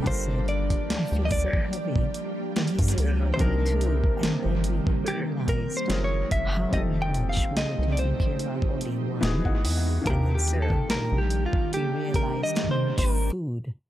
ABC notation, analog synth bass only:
X:1
M:4/4
L:1/16
Q:"Swing 16ths" 1/4=72
K:Cdor
V:1 name="Analog synth bass" clef=bass
G,,,4 D,, D,,2 z6 G,, _D,,2 | C,,4 G,,, G,,,2 z4 z ^F,,,2 F,,,2 | F,,,4 C,, C,,2 z4 z =E,,, ^G,,, =E,,2 | E,,4 B,,, B,,,2 z6 z _A,,,2 |]